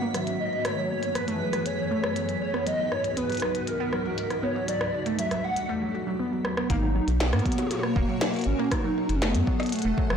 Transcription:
Already playing: ambient pad G#2 D#3 A#3 B3 C#4 F#4, soft synth lead F#5, synth texture B6
0.02 synth pluck A#3
0.14 synth pluck F#3, soft synth lead E5, cross-stick, closed hi-hat
0.27 synth pluck F#3, closed hi-hat
0.40 soft synth lead D#5
0.65 ambient pad F#2 E3 A3 G#4, synth pluck A3, soft synth lead C#5, cross-stick, closed hi-hat
0.78 synth pluck F#3
0.90 synth pluck F#3, soft synth lead C#5
1.03 closed hi-hat
1.15 soft synth lead B4, cross-stick, closed hi-hat
1.28 synth pluck A3, closed hi-hat
1.41 synth pluck F#3, soft synth lead B4
1.53 synth pluck F#3, cross-stick, closed hi-hat
1.66 soft synth lead C#5, closed hi-hat
1.91 synth pluck A3
2.04 synth pluck F#3, cross-stick
2.16 synth pluck F#3, closed hi-hat
2.29 closed hi-hat
2.41 ambient pad C#2 G#2 D#4 F#4, soft synth lead C#5
2.54 synth pluck B3, cross-stick
2.67 synth pluck F#3, soft synth lead D#5, closed hi-hat
2.79 synth pluck F#3
2.92 soft synth lead C#5, cross-stick
3.04 closed hi-hat
3.17 synth pluck B3, soft synth lead B4, closed hi-hat
3.30 synth pluck F#3, closed hi-hat
3.32 closed hi-hat
3.35 closed hi-hat
3.37 closed hi-hat
3.40 synth pluck F#3, cross-stick, closed hi-hat
3.55 closed hi-hat
3.67 soft synth lead A#4, closed hi-hat
3.80 synth pluck B3
3.93 synth pluck F#3, cross-stick
4.05 synth pluck F#3
4.18 closed hi-hat
4.30 cross-stick, closed hi-hat
4.43 synth pluck B3, soft synth lead C#5
4.56 synth pluck F#3
4.68 ambient pad E2 B2 G3 A3 D4, synth pluck F#3, soft synth lead D5, closed hi-hat
4.81 cross-stick
5.06 synth pluck A3, closed hi-hat
5.19 synth pluck F#3, soft synth lead E5, closed hi-hat
5.31 synth pluck F#3, cross-stick, closed hi-hat
5.44 soft synth lead F#5
5.56 closed hi-hat
5.69 synth pluck A3
5.82 synth pluck F#3
5.94 synth pluck F#4
6.07 synth pluck F#3
6.19 synth pluck B3
6.32 synth pluck F#3
6.45 synth pluck F#3, cross-stick
6.57 synth pluck B3, cross-stick
6.70 analog synth bass G#1, ambient pad B2 F#4 A#4 C#5, synth pluck A#3, soft synth lead D#4, kick, closed hi-hat
6.82 synth pluck F#3
6.95 synth pluck F#3
7.08 analog synth bass B1, closed hi-hat
7.20 soft synth lead B3, snare, closed hi-hat
7.33 analog synth bass G#2, synth pluck A#3, cross-stick, closed hi-hat
7.39 closed hi-hat
7.45 synth pluck F#3, kick, closed hi-hat
7.52 closed hi-hat
7.58 synth pluck F#3, closed hi-hat, high tom
7.62 high tom
7.67 high tom
7.71 soft synth lead A#3, closed hi-hat, high tom
7.75 high tom
7.79 high tom
7.83 cross-stick
7.96 analog synth bass D#1, synth pluck A#3, kick
8.09 synth pluck F#3
8.21 synth pluck F#3, cross-stick, snare, closed hi-hat
8.34 closed hi-hat
8.36 closed hi-hat
8.39 closed hi-hat
8.41 closed hi-hat
8.44 analog synth bass G#1, soft synth lead C#4, closed hi-hat
8.59 synth pluck A#3
8.71 synth pluck F#3, soft synth lead D#4, ambient pad G#4 A4 F#5, kick, cross-stick, closed hi-hat
8.84 synth pluck F#3
9.09 analog synth bass F#1, closed hi-hat
9.15 soft synth lead C#4
9.22 synth pluck A3, soft synth lead B3, cross-stick, snare, closed hi-hat
9.35 analog synth bass F#2, synth pluck F#3, closed hi-hat
9.47 synth pluck F#3, kick
9.60 cross-stick, closed hi-hat
9.63 closed hi-hat
9.66 closed hi-hat
9.69 closed hi-hat
9.72 soft synth lead A3, closed hi-hat
9.76 closed hi-hat
9.79 closed hi-hat
9.82 analog synth bass E1, synth pluck A3, closed hi-hat
9.98 synth pluck F#3, kick
10.10 analog synth bass F#1, synth pluck F#3, cross-stick

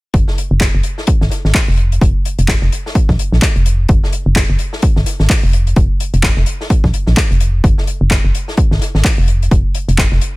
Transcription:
0.14 fm bass F#1, kick, closed hi-hat
0.28 snare
0.38 closed hi-hat
0.51 fm bass F#1
0.60 kick, snare, clap, closed hi-hat
0.75 fm bass F#1
0.83 closed hi-hat
0.98 snare
1.07 kick, closed hi-hat
1.21 fm bass G#1, snare
1.31 snare, closed hi-hat
1.45 fm bass G#1, snare
1.55 kick, snare, clap, open hi-hat
1.68 fm bass F1
1.77 closed hi-hat
1.92 closed hi-hat
2.01 fm bass F1, kick, closed hi-hat
2.25 closed hi-hat
2.39 fm bass F1, closed hi-hat
2.48 kick, snare, clap, closed hi-hat
2.62 fm bass F1, snare
2.72 closed hi-hat
2.86 snare
2.95 kick, closed hi-hat
3.08 fm bass A#1, kick, snare
3.19 closed hi-hat
3.32 fm bass A#1, snare
3.42 kick, snare, clap, closed hi-hat
3.56 fm bass F1, closed hi-hat
3.66 closed hi-hat
3.89 fm bass F#1, kick, closed hi-hat
4.04 snare
4.12 closed hi-hat
4.26 fm bass F#1
4.35 kick, snare, clap, closed hi-hat
4.50 fm bass F#1
4.59 closed hi-hat
4.73 snare
4.82 kick, closed hi-hat
4.96 fm bass G#1, snare
5.06 snare, closed hi-hat
5.20 fm bass G#1, snare
5.29 kick, snare, clap, open hi-hat
5.43 fm bass F1
5.53 closed hi-hat
5.67 closed hi-hat
5.76 fm bass F1, kick, closed hi-hat
6.00 closed hi-hat
6.14 fm bass F1, closed hi-hat
6.23 kick, snare, clap, closed hi-hat
6.36 fm bass F1, snare
6.46 closed hi-hat
6.61 snare
6.70 kick, closed hi-hat
6.84 fm bass A#1, kick, snare
6.94 closed hi-hat
7.07 fm bass A#1, snare
7.17 kick, snare, clap, closed hi-hat
7.31 fm bass F1, closed hi-hat
7.40 closed hi-hat
7.64 fm bass F#1, kick, closed hi-hat
7.78 snare
7.87 closed hi-hat
8.01 fm bass F#1
8.11 kick, snare, clap, closed hi-hat
8.24 fm bass F#1
8.35 closed hi-hat
8.48 snare
8.57 kick, closed hi-hat
8.71 fm bass G#1, snare
8.81 snare, closed hi-hat
8.95 fm bass G#1, snare
9.04 kick, snare, clap, open hi-hat
9.18 fm bass F1
9.28 closed hi-hat
9.42 closed hi-hat
9.51 fm bass F1, kick, closed hi-hat
9.75 closed hi-hat
9.88 fm bass F1, closed hi-hat
9.98 kick, snare, clap, closed hi-hat
10.12 fm bass F1, snare
10.21 closed hi-hat

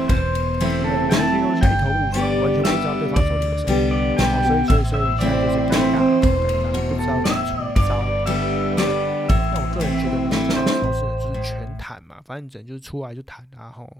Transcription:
0.08 fingered electric bass E1, steel-string acoustic guitar E2, pedal steel guitar C5, kick, ride
0.35 ride
0.60 steel-string acoustic guitar E3 A3 C4 E4, ride
0.84 pedal steel guitar A4
1.10 steel-string acoustic guitar E3 A3 C4 E4, pedal steel guitar A5, snare, ride
1.61 fingered electric bass G1, steel-string acoustic guitar G2, pedal steel guitar G5, kick, ride
1.86 pedal steel guitar G5
2.13 steel-string acoustic guitar D3 G3 B3 G4, pedal steel guitar D5, ride
2.64 steel-string acoustic guitar D3 G3 B3 G4, pedal steel guitar E5, snare, ride
3.14 fingered electric bass D2, steel-string acoustic guitar D3, pedal steel guitar D5, kick, ride
3.42 ride
3.67 fingered electric bass C2, steel-string acoustic guitar D3 G3 B3 G4, ride
3.91 pedal steel guitar D5
4.17 fingered electric bass B1, steel-string acoustic guitar D3 G3 B3 G4, pedal steel guitar G5, snare, ride
4.44 steel-string acoustic guitar B3 G4
4.68 fingered electric bass A1, steel-string acoustic guitar A2, string section E3 A3 C5, pedal steel guitar E5, kick, ride
4.94 pedal steel guitar E5
5.19 steel-string acoustic guitar E3 A3 C4, pedal steel guitar D5, ride
5.23 steel-string acoustic guitar E4
5.70 steel-string acoustic guitar E3 A3 C4 E4, pedal steel guitar C5, snare, ride
5.96 steel-string acoustic guitar C4 E4
6.22 fingered electric bass E1, steel-string acoustic guitar E2, pedal steel guitar C5, kick, ride
6.49 ride
6.74 steel-string acoustic guitar B2, ride
6.99 pedal steel guitar A4
7.24 steel-string acoustic guitar A2, pedal steel guitar E5, snare, ride
7.75 fingered electric bass G1, steel-string acoustic guitar G2, string section D3 G3 B3, pedal steel guitar D5, kick, ride
8.01 pedal steel guitar D5
8.26 steel-string acoustic guitar D3 G3 B3 G4, pedal steel guitar E5, ride
8.77 steel-string acoustic guitar D3 G3 B3 G4, pedal steel guitar D5, snare, ride
9.29 fingered electric bass A1, steel-string acoustic guitar A2, string section E3 A3 C4, pedal steel guitar E5, kick, ride
9.56 ride
9.80 steel-string acoustic guitar E3 A3 C4 E4, ride
10.05 steel-string acoustic guitar C4 E4
10.31 steel-string acoustic guitar E3 A3 C4 E4, snare
10.49 snare
10.56 pedal steel guitar C5
10.66 snare
10.82 fingered electric bass A1, steel-string acoustic guitar A2
11.34 steel-string acoustic guitar A2

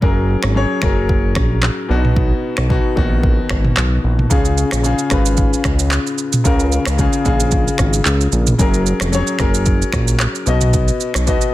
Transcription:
0.01 analog synth bass F#1, grand piano F#3 C#4 G#4 A#4, kick
0.43 analog synth bass G#1, finger snap, cross-stick
0.54 grand piano F#3 C#4 G#4 C#5
0.82 analog synth bass F#1, grand piano F#3 C#4 G#4 A#4, finger snap, kick, cross-stick
1.09 kick
1.35 analog synth bass A#1, finger snap, kick, cross-stick
1.62 finger snap, cross-stick, clap
1.88 analog synth bass B1, grand piano B2 B3 D4 F#4
1.96 grand piano D#4
2.05 mid tom
2.16 kick
2.57 analog synth bass B1, finger snap, cross-stick
2.69 grand piano B2 B3 D#4 F#4, kick
2.96 analog synth bass A#1, grand piano D#3 B3 D#4 F#4, kick
3.23 kick
3.49 analog synth bass G#1, finger snap, kick, cross-stick
3.65 mid tom
3.76 analog synth bass B1, finger snap, cross-stick, clap
4.04 analog synth bass A#1
4.19 mid tom
4.30 analog synth bass C#2, grand piano C#3 C#4 F4 G#4, kick, shaker
4.45 shaker
4.58 shaker
4.71 analog synth bass A#1, finger snap, cross-stick, shaker
4.83 grand piano C#3 C#4 F4 G#4, shaker
4.99 shaker
5.10 analog synth bass G#1, grand piano C#3 C#4 F4 B4, finger snap, kick, cross-stick, shaker
5.26 shaker
5.37 kick, shaker
5.53 shaker
5.64 analog synth bass C#2, finger snap, kick, cross-stick, shaker
5.79 shaker
5.91 finger snap, cross-stick, clap, shaker
6.07 shaker
6.18 shaker
6.33 mid tom, shaker
6.44 analog synth bass C#2, grand piano C#3 C#4 F4 A#4, kick, shaker
6.60 shaker
6.72 shaker
6.85 analog synth bass C#2, finger snap, cross-stick, shaker
6.98 grand piano C#3 C#4 F4 G#4, kick, shaker
7.13 shaker
7.24 analog synth bass A#1, grand piano C#3 C#4 F4 G#4, kick, shaker
7.40 shaker
7.51 kick, shaker
7.68 shaker
7.78 analog synth bass G#1, finger snap, kick, cross-stick, shaker
7.93 shaker
8.05 analog synth bass C#2, clap, shaker
8.21 shaker
8.32 analog synth bass A#1, shaker
8.47 mid tom, shaker
8.58 analog synth bass F#1, grand piano F#3 C#4 G#4 A#4, kick, shaker
8.74 shaker
8.86 shaker
9.00 analog synth bass F1, finger snap, cross-stick, shaker
9.12 grand piano F#3 C#4 G#4 C#5, shaker
9.27 shaker
9.38 analog synth bass F#1, grand piano F#3 C#4 G#4 A#4, finger snap, kick, cross-stick, shaker
9.54 shaker
9.66 kick, shaker
9.82 shaker
9.93 analog synth bass A#1, finger snap, kick, cross-stick, shaker
10.08 shaker
10.19 finger snap, cross-stick, clap, shaker
10.35 shaker
10.46 analog synth bass B1, grand piano B2 B3 F#4 D#5, shaker
10.61 mid tom, shaker
10.73 kick, shaker
10.88 shaker
11.00 shaker
11.14 analog synth bass B1, finger snap, cross-stick, shaker
11.26 grand piano B2 B3 F#4 D#5, kick, shaker
11.41 shaker

